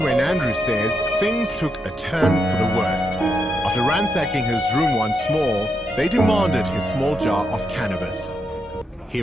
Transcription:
Already playing: F#2 G#3 C#4 F4 C#5
0.10 C#5
0.26 D#5
2.22 F#2 F#3 D#4 B4 F#5
3.21 D#4 G#5
4.20 F#5
5.19 D#5
5.86 F5
6.18 F#2 F#3 D#4 A#4 F#5
6.70 F5
6.86 D#5
7.04 C#5
7.21 D#4 D#5
8.28 A#4

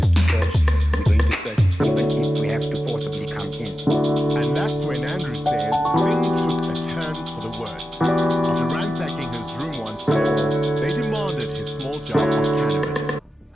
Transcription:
0.03 E2, shaker
0.16 snare, shaker
0.29 clap, shaker
0.42 cross-stick, shaker
0.54 D2, shaker
0.68 cross-stick, shaker
0.81 shaker
0.94 cross-stick, shaker
1.06 D2, shaker
1.19 cross-stick, shaker
1.32 clap, shaker
1.45 shaker
1.58 mid tom, shaker
1.71 shaker
1.80 D3 A3 E4, shaker
1.86 F#4 C#5
1.97 shaker
2.10 shaker
2.23 shaker
2.36 shaker
2.49 shaker
2.62 shaker
2.75 shaker
2.88 shaker
3.01 shaker
3.13 shaker
3.27 shaker
3.39 shaker
3.52 shaker
3.66 shaker
3.78 shaker
3.87 D3 A3 E4, shaker
3.92 F#4 D5
4.04 shaker
4.17 shaker
4.30 shaker
4.42 shaker
4.56 shaker
4.68 shaker
4.82 shaker
4.94 shaker
5.07 shaker
5.19 shaker
5.34 shaker
5.46 D5 F#5, shaker
5.59 shaker
5.72 F#5 A5, shaker
5.85 A5 C#6, shaker
5.94 E3 B3 F#4
5.98 G4 D5, shaker
6.11 shaker
6.24 shaker
6.37 shaker
6.49 shaker
6.63 shaker
6.75 shaker
6.89 shaker
7.01 shaker
7.14 shaker
7.26 shaker
7.41 shaker
7.53 shaker
7.66 shaker
7.79 shaker
7.92 shaker
8.00 E3 B3 F#4, shaker
8.06 G4 D5
8.18 shaker
8.30 shaker
8.44 shaker
8.56 shaker
8.70 shaker
8.82 shaker
8.96 shaker
9.08 shaker
9.21 shaker
9.33 shaker
9.48 shaker
9.60 shaker
9.73 shaker
9.86 shaker
9.99 shaker
10.07 D3 A3 E4, shaker
10.13 F#4 C#5
10.25 shaker
10.37 shaker
10.51 shaker
10.63 shaker
10.77 shaker
10.89 shaker
11.02 shaker
11.15 shaker
11.28 shaker
11.40 shaker
11.55 shaker
11.67 shaker
11.80 shaker
11.93 shaker
12.06 shaker
12.14 D3 A3 E4, shaker
12.20 F#4 C#5
12.32 shaker
12.44 shaker
12.58 shaker
12.70 shaker
12.83 cross-stick, shaker
12.96 cross-stick, shaker
13.09 cross-stick, shaker

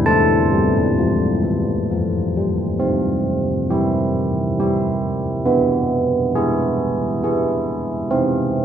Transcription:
0.06 A3 C5 A5
0.53 G3
0.98 F3
1.44 E3
1.91 F3
2.37 G3
2.80 C4
3.70 E4 G4
4.60 E4 G4
5.46 B3
6.35 E4 G#4
7.23 E4 G#4
8.11 C4

